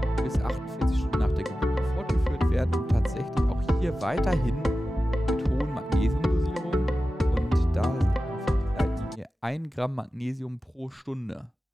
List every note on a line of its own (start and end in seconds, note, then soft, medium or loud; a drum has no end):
0.00 0.23 A1 loud
0.00 1.11 C3 medium
0.00 1.10 E3 medium
0.00 2.38 A3 medium
0.00 1.10 E4 medium
0.00 1.11 A4 medium
0.00 cross-stick medium
0.18 0.36 C4 medium
0.18 0.36 E4 medium
0.18 0.36 A4 medium
0.18 closed hi-hat medium
0.35 0.46 A1 loud
0.35 kick medium
0.50 cross-stick medium
0.81 1.06 C2 loud
0.81 1.00 C4 medium
0.81 1.00 E4 medium
0.81 1.00 A4 medium
0.81 kick medium
0.81 closed hi-hat medium
1.13 1.38 D2 loud
1.13 2.40 D3 medium
1.13 2.40 F#3 medium
1.13 1.58 D4 loud
1.13 2.40 F#4 medium
1.13 1.58 F#4 medium
1.13 2.40 A4 medium
1.13 1.59 A4 loud
1.13 kick loud
1.46 cross-stick medium
1.46 closed hi-hat medium
1.62 1.98 C2 medium
1.62 2.06 D4 medium
1.62 2.06 F#4 medium
1.62 2.06 A4 medium
1.77 cross-stick medium
2.09 2.33 D2 medium
2.09 2.39 D4 medium
2.09 2.39 F#4 medium
2.09 2.39 A4 medium
2.09 kick medium
2.09 closed hi-hat medium
2.26 cross-stick medium
2.41 2.78 E2 loud
2.41 3.68 B2 medium
2.41 6.20 E3 medium
2.41 3.68 G3 medium
2.41 2.70 B3 medium
2.41 2.71 E4 medium
2.41 6.20 E4 medium
2.41 2.71 G4 loud
2.41 3.68 G4 medium
2.41 kick medium
2.73 2.91 B3 medium
2.73 2.91 E4 medium
2.73 2.92 G4 medium
2.73 closed hi-hat medium
2.90 3.02 F#2 medium
2.90 kick medium
3.05 cross-stick medium
3.37 3.61 G1 loud
3.37 3.55 B3 medium
3.37 3.55 E4 medium
3.37 3.55 G4 medium
3.37 kick medium
3.37 closed hi-hat medium
3.68 3.93 A1 loud
3.68 6.22 C3 medium
3.68 7.48 A3 medium
3.68 4.13 C4 loud
3.68 4.14 E4 medium
3.68 7.48 A4 medium
3.68 4.14 A4 loud
3.68 kick loud
4.01 closed hi-hat medium
4.18 4.53 G1 medium
4.18 4.61 C4 medium
4.18 4.61 E4 medium
4.18 4.61 A4 medium
4.33 cross-stick loud
4.65 4.89 A1 loud
4.65 4.94 C4 medium
4.65 4.94 E4 medium
4.65 4.94 A4 medium
4.65 kick medium
4.65 cross-stick medium
4.65 closed hi-hat medium
4.97 5.33 A1 loud
5.13 cross-stick medium
5.28 5.47 C4 medium
5.28 5.47 E4 medium
5.28 5.47 A4 medium
5.28 closed hi-hat medium
5.45 5.57 A1 loud
5.45 kick medium
5.60 cross-stick medium
5.92 6.16 C2 loud
5.92 6.10 C4 medium
5.92 6.11 E4 medium
5.92 6.11 A4 medium
5.92 kick medium
5.92 closed hi-hat medium
6.24 6.48 D2 loud
6.24 7.51 D3 medium
6.24 7.51 F#3 medium
6.24 6.69 D4 medium
6.24 7.51 F#4 medium
6.24 6.69 F#4 medium
6.24 6.69 A4 loud
6.24 kick loud
6.56 cross-stick medium
6.56 closed hi-hat medium
6.73 7.09 C2 medium
6.73 7.16 D4 medium
6.73 7.16 F#4 medium
6.73 7.17 A4 medium
6.88 cross-stick loud
7.20 7.44 D2 loud
7.20 7.49 D4 medium
7.20 7.50 F#4 medium
7.20 7.50 A4 medium
7.20 kick medium
7.20 closed hi-hat medium
7.37 cross-stick medium
7.52 7.89 E2 loud
7.52 8.78 B2 medium
7.52 8.78 E3 medium
7.52 8.78 G3 medium
7.52 7.81 B3 medium
7.52 7.81 E4 medium
7.52 9.16 E4 medium
7.52 8.78 G4 medium
7.52 7.82 G4 loud
7.52 kick medium
7.83 8.02 B3 medium
7.83 8.02 E4 medium
7.83 8.02 G4 medium
7.83 closed hi-hat medium
8.01 8.12 F#2 medium
8.01 kick medium
8.16 cross-stick medium
8.47 8.72 G1 loud
8.47 8.66 B3 medium
8.47 8.66 E4 medium
8.47 8.66 G4 medium
8.47 kick medium
8.47 cross-stick medium
8.47 closed hi-hat medium
8.79 9.04 A1 loud
8.79 9.16 C3 medium
8.79 9.16 E3 medium
8.79 9.16 A3 medium
8.79 9.16 C4 medium
8.79 9.16 E4 medium
8.79 9.16 A4 loud
8.79 9.16 A4 medium
8.79 kick loud
8.79 shaker medium
8.97 shaker soft
9.12 closed hi-hat medium
9.12 shaker soft